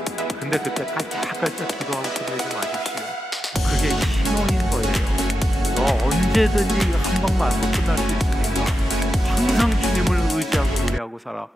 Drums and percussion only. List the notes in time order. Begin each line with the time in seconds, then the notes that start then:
0.07 kick, open hi-hat
0.18 closed hi-hat
0.30 kick, closed hi-hat
0.42 closed hi-hat
0.53 kick, open hi-hat
0.65 closed hi-hat
0.76 kick, closed hi-hat
0.88 closed hi-hat
1.00 kick, open hi-hat
1.11 closed hi-hat
1.23 kick, closed hi-hat
1.35 closed hi-hat
1.46 kick, open hi-hat
1.58 closed hi-hat
1.69 kick, closed hi-hat
1.81 kick, closed hi-hat
1.93 kick, open hi-hat
2.04 kick, closed hi-hat
2.16 kick, closed hi-hat
2.28 kick, closed hi-hat
2.39 kick, open hi-hat
2.51 kick, closed hi-hat
2.62 kick, closed hi-hat
2.74 kick, closed hi-hat
2.86 kick, open hi-hat
2.97 kick, closed hi-hat
3.32 snare
3.44 snare
3.56 kick, closed hi-hat, crash, ride
3.67 closed hi-hat
3.79 open hi-hat
3.90 closed hi-hat
4.02 kick, clap, closed hi-hat, ride
4.14 closed hi-hat
4.25 open hi-hat
4.37 closed hi-hat
4.49 kick, closed hi-hat, ride
4.60 finger snap, closed hi-hat
4.72 open hi-hat
4.83 closed hi-hat
4.95 kick, clap, closed hi-hat, ride
5.07 closed hi-hat
5.18 open hi-hat
5.30 finger snap, closed hi-hat
5.42 kick, closed hi-hat, ride
5.53 closed hi-hat
5.65 open hi-hat
5.76 closed hi-hat
5.88 kick, clap, closed hi-hat, ride
6.00 finger snap, closed hi-hat
6.11 open hi-hat
6.23 closed hi-hat
6.35 kick, closed hi-hat, ride
6.46 closed hi-hat
6.58 open hi-hat
6.70 closed hi-hat
6.81 kick, clap, closed hi-hat, ride
6.93 closed hi-hat
7.04 open hi-hat
7.16 finger snap, closed hi-hat
7.28 kick, closed hi-hat, ride
7.39 closed hi-hat
7.51 open hi-hat
7.63 closed hi-hat
7.74 kick, clap, closed hi-hat, ride
7.86 closed hi-hat
7.97 open hi-hat
8.09 closed hi-hat
8.21 kick, closed hi-hat, ride
8.32 finger snap, closed hi-hat
8.44 open hi-hat
8.56 closed hi-hat
8.67 kick, clap, closed hi-hat, ride
8.79 closed hi-hat
8.91 open hi-hat
9.02 finger snap, closed hi-hat
9.14 kick, closed hi-hat, ride
9.25 closed hi-hat
9.37 open hi-hat
9.49 closed hi-hat
9.60 kick, clap, closed hi-hat, ride
9.72 finger snap, closed hi-hat
9.83 open hi-hat
9.95 closed hi-hat
10.07 kick, closed hi-hat, ride
10.18 closed hi-hat
10.30 open hi-hat
10.42 closed hi-hat
10.53 kick, clap, closed hi-hat, ride
10.65 closed hi-hat
10.76 open hi-hat
10.88 finger snap, closed hi-hat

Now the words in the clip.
근데 그때 깔짝깔짝 기도하고 끝내지 마십시오. 그게 신호인 거예요. 너 언제든지 이거 한 방 맞고 끝날 수 있으니까 항상 주님을 의지하고 의뢰하고 살아.